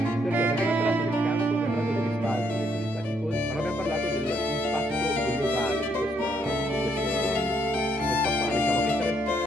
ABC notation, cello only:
X:1
M:3/4
L:1/8
Q:1/4=115
K:Dm
V:1 name="Cello"
z F E2 D2 | B,2 A,3 z | z2 F2 A2 | B2 G4 |
A4 A2 | F2 D2 F2 |]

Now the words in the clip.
Perché? Perché abbiamo parlato del campo, abbiamo parlato degli spalti, quindi società tifosi, ma non abbiamo parlato dell'impatto globale di, questa, di questa, questo affare. Diciamo che sarebbe.